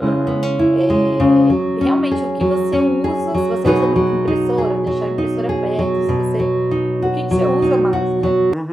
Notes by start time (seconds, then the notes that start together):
Already playing: C#3 G#3 C#4 E4
0.27 B3
0.43 C#4
0.59 E4
0.90 G#3
1.20 C#3
1.50 F#3
1.81 C#4
2.11 G#4
2.41 F#3
2.73 C#4
3.04 G#4
3.34 F#3
3.65 B2 F#3 D#4 G#4 B4
3.96 F#3
4.28 D#4
4.58 G#4
4.87 F#3
5.18 D#4
5.49 G#4
5.79 F#3
6.09 B2
6.39 F#3
6.71 D#4
7.02 F#4
7.31 F#3
7.62 D#4
7.93 F#4
8.23 F#3